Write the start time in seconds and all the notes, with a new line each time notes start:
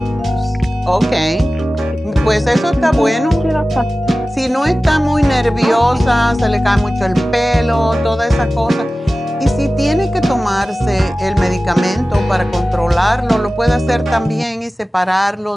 Already playing: G#1 B2 G#3 A#3 B3 D#4 F#4 A#4 G#5
0.05 closed hi-hat, muted triangle
0.19 F5
0.24 G#1 F#5 A#5, closed hi-hat, muted triangle
0.43 closed hi-hat, muted triangle
0.63 kick, closed hi-hat, triangle
0.82 closed hi-hat, muted triangle
1.01 B2 A#3 B3 D#4 F#4 A#4 D#5, snare, closed hi-hat, muted triangle
1.21 closed hi-hat, muted triangle
1.39 D#2 D#3 D#4 G4 C#5, kick, closed hi-hat, triangle
1.59 C#4 G4 A#4, closed hi-hat, muted triangle
1.77 A#2 G3 C#4 C#5, closed hi-hat, muted triangle
1.98 muted triangle
2.16 C#2 A#2 D#3 G3 C#4 D#4 G4 C#5, kick, closed hi-hat, triangle
2.36 closed hi-hat, muted triangle
2.54 A#2 G3 C#4 G4 A#4 D#5, snare, closed hi-hat, muted triangle
2.73 kick, closed hi-hat, muted triangle
2.92 D#3 D#4 G4 C#5 F5, kick, closed hi-hat, triangle
3.12 closed hi-hat, muted triangle
3.30 G#1 G#3 F#4 A#4 B4 D#5, kick, closed hi-hat, muted triangle
3.50 closed hi-hat, muted triangle
3.70 F5, snare, closed hi-hat, triangle
3.89 closed hi-hat, muted triangle
4.03 F5
4.07 B2 A#3 B3 D#4 F#4 A#4 F#5, snare, closed hi-hat, muted triangle
4.27 muted triangle
4.46 C#5, muted fingered electric bass stroke, closed hi-hat, triangle
4.66 B1 B3 F#4 A#4, closed hi-hat, muted triangle
4.84 F#1 A#2 G#3 C#4 G#5, kick, closed hi-hat, muted triangle
5.05 muted triangle
5.22 G#1 A#2 F#3 G#3 C#4 F4 G#4 A#4, kick, closed hi-hat, triangle
5.43 closed hi-hat, muted triangle
5.61 B2 A#3 D#4 F4 G#4, snare, closed hi-hat, muted triangle
5.80 F1, muted triangle
5.99 G#1 G#3 B3 F#4 A#4, kick, closed hi-hat, triangle
6.20 closed hi-hat, muted triangle
6.39 G#1 F#5, closed hi-hat, muted triangle
6.58 closed hi-hat, muted triangle
6.76 kick, closed hi-hat, triangle
6.96 closed hi-hat, muted triangle
7.15 B2 A#3 B3 D#4 F#4 A#4 D#5, snare, closed hi-hat, muted triangle
7.34 closed hi-hat, muted triangle
7.53 D#2 D#3 D#4 G4 C#5, kick, closed hi-hat, triangle
7.73 C#4 G4 A#4, closed hi-hat, muted triangle
7.92 A#2 G3 C#4 C#5, closed hi-hat, muted triangle
8.12 closed hi-hat, muted triangle
8.30 C#2 A#2 D#3 G3 C#4 D#4 F4 A#4, kick, closed hi-hat, triangle
8.38 G4
8.51 closed hi-hat, muted triangle
8.68 A#2 G3 C#4 G4 A#4, snare, closed hi-hat, muted triangle
8.89 muted triangle
9.07 D#3 D#4 G4 C#5 F5, kick, closed hi-hat, triangle
9.27 closed hi-hat, muted triangle
9.45 G#1 G#3 F#4 A#4 B4 D#5, kick, closed hi-hat, muted triangle
9.65 closed hi-hat, muted triangle
9.84 D#5 F5, closed hi-hat, triangle
10.04 closed hi-hat, muted triangle
10.22 B2 A#3 B3 D#4 F#4 A#4 F#5, snare, closed hi-hat, muted triangle
10.42 closed hi-hat, muted triangle
10.61 muted fingered electric bass stroke, closed hi-hat, triangle
10.80 B1 B3 F#4 A#4, closed hi-hat, muted triangle
10.95 A#5, closed hi-hat
10.99 F#1 C#3 A#3 F4 G#5, kick, muted triangle
11.19 closed hi-hat, muted triangle
11.37 G#1 C#3 F#3 A#3 F4 G#4 A#4, kick, closed hi-hat, triangle
11.57 closed hi-hat, muted triangle
11.76 D#3 A#3 B3 F4 F#4 G#4, snare, closed hi-hat, muted triangle
11.95 F1, closed hi-hat, muted triangle
12.13 G#1 G#3 F#4 A#4 B4, kick, crash, triangle
12.34 closed hi-hat, muted triangle
12.53 G#1 F#5, closed hi-hat, muted triangle
12.71 closed hi-hat, muted triangle
12.90 kick, closed hi-hat, triangle
13.10 closed hi-hat, muted triangle
13.29 D#3 B3 F#4 A#4 D#5, snare, closed hi-hat, muted triangle
13.48 muted triangle
13.66 D#2 D#3 D#4 G4 C#5, kick, closed hi-hat, triangle
13.87 C#4 G4 A#4, closed hi-hat, muted triangle
14.05 D#3 C#4 G4 G5, closed hi-hat, muted triangle
14.25 D#3, muted triangle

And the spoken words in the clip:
Ok, pues eso está bueno. Si no está muy nerviosa, se le cae mucho el pelo, toda esa cosa. Y si tiene que tomarse el medicamento para controlarlo, lo puede hacer también y separarlo